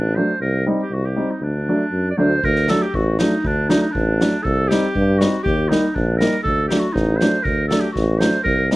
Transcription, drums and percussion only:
2.44 kick medium
2.56 snare soft
2.68 snare medium
2.94 kick medium
3.19 snare medium
3.45 kick medium
3.70 snare medium
3.95 kick medium
4.21 snare medium
4.45 kick medium
4.71 snare medium
4.95 kick medium
5.21 snare medium
5.46 kick medium
5.72 snare medium
5.96 kick medium
6.21 snare medium
6.46 kick medium
6.71 snare medium
6.96 kick medium
6.96 snare soft
7.21 snare medium
7.45 kick medium
7.71 snare medium
7.96 kick medium
7.96 snare soft
8.21 snare medium
8.46 kick medium
8.71 snare medium

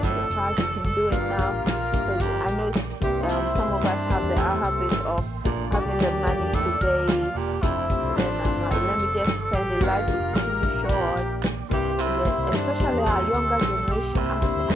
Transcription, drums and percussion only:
0.03 kick medium
0.03 closed hi-hat medium
0.03 tambourine medium
0.31 closed hi-hat medium
0.31 tambourine soft
0.57 snare loud
0.57 clap loud
0.57 closed hi-hat medium
0.57 tambourine loud
0.72 snare soft
0.85 kick medium
0.85 open hi-hat soft
0.85 tambourine soft
1.12 kick loud
1.12 closed hi-hat loud
1.39 kick medium
1.39 snare soft
1.39 closed hi-hat medium
1.39 tambourine medium
1.67 snare loud
1.67 clap medium
1.67 closed hi-hat medium
1.67 tambourine medium
1.94 kick loud
1.94 closed hi-hat medium
2.20 kick medium
2.20 closed hi-hat medium
2.20 tambourine medium
2.47 closed hi-hat medium
2.47 tambourine soft
2.74 snare loud
2.74 clap loud
2.74 closed hi-hat medium
2.74 tambourine loud
2.89 snare soft
3.02 kick loud
3.02 closed hi-hat medium
3.02 tambourine soft
3.29 closed hi-hat medium
3.29 tambourine soft
3.55 kick medium
3.55 snare soft
3.55 closed hi-hat medium
3.55 tambourine soft
3.83 snare loud
3.83 clap medium
3.83 closed hi-hat medium
3.83 tambourine medium
4.08 kick medium
4.08 closed hi-hat medium
4.08 tambourine soft
4.37 kick loud
4.37 closed hi-hat medium
4.37 tambourine medium
4.64 closed hi-hat medium
4.64 tambourine soft
4.90 snare loud
4.90 clap loud
4.90 closed hi-hat medium
4.90 tambourine loud
5.05 snare soft
5.18 kick medium
5.18 open hi-hat soft
5.18 tambourine soft
5.45 kick loud
5.45 closed hi-hat medium
5.72 kick medium
5.72 snare soft
5.72 closed hi-hat medium
5.72 tambourine soft
6.00 snare loud
6.00 clap loud
6.00 closed hi-hat medium
6.00 tambourine medium
6.26 kick medium
6.26 closed hi-hat medium
6.26 tambourine soft
6.53 kick loud
6.53 closed hi-hat medium
6.53 tambourine medium
6.81 kick medium
6.81 closed hi-hat medium
6.81 tambourine soft
7.08 snare loud
7.08 clap loud
7.08 closed hi-hat medium
7.08 tambourine medium
7.23 snare soft
7.36 open hi-hat soft
7.36 tambourine soft
7.63 kick loud
7.63 closed hi-hat medium
7.63 tambourine soft
7.90 kick medium
7.90 closed hi-hat medium
7.90 tambourine soft
8.18 snare loud
8.18 clap medium
8.18 closed hi-hat medium
8.18 tambourine medium
8.45 kick medium
8.45 closed hi-hat medium
8.71 kick medium
8.71 closed hi-hat medium
8.71 tambourine medium
8.99 closed hi-hat medium
8.99 tambourine soft
9.25 snare loud
9.25 clap loud
9.25 closed hi-hat medium
9.25 tambourine loud
9.53 kick medium
9.53 closed hi-hat medium
9.53 tambourine soft
9.81 kick loud
9.81 closed hi-hat loud
9.81 tambourine soft
10.08 kick medium
10.08 snare soft
10.08 closed hi-hat medium
10.08 tambourine medium
10.36 snare loud
10.36 clap medium
10.36 closed hi-hat medium
10.36 tambourine medium
10.62 kick medium
10.62 closed hi-hat medium
10.62 tambourine soft
10.89 kick medium
10.89 closed hi-hat medium
10.89 tambourine medium
11.17 closed hi-hat medium
11.17 tambourine soft
11.43 snare loud
11.43 clap loud
11.43 closed hi-hat medium
11.43 tambourine loud
11.71 kick loud
11.71 closed hi-hat medium
11.71 tambourine soft
11.99 closed hi-hat medium
12.25 kick medium
12.25 snare soft
12.25 closed hi-hat medium
12.25 tambourine medium
12.53 snare loud
12.53 clap medium
12.53 closed hi-hat medium
12.53 tambourine medium
12.78 kick loud
12.78 closed hi-hat medium
12.78 tambourine soft
13.06 kick medium
13.06 closed hi-hat medium
13.06 tambourine medium
13.34 closed hi-hat medium
13.34 tambourine soft
13.61 snare loud
13.61 clap loud
13.61 closed hi-hat medium
13.61 tambourine loud
13.75 snare soft
13.88 kick medium
13.88 open hi-hat soft
13.88 tambourine soft
14.15 kick loud
14.15 closed hi-hat medium
14.15 tambourine soft
14.42 kick medium
14.42 snare soft
14.42 closed hi-hat medium
14.42 tambourine medium
14.70 snare loud
14.70 clap medium
14.70 closed hi-hat medium
14.70 tambourine loud

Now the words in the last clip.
in the past, you can do it now. Because I know um, some of us have the habit of having the money today and then I'm like, let me just spend it. Life is too short. And then, especially our younger generation, I, I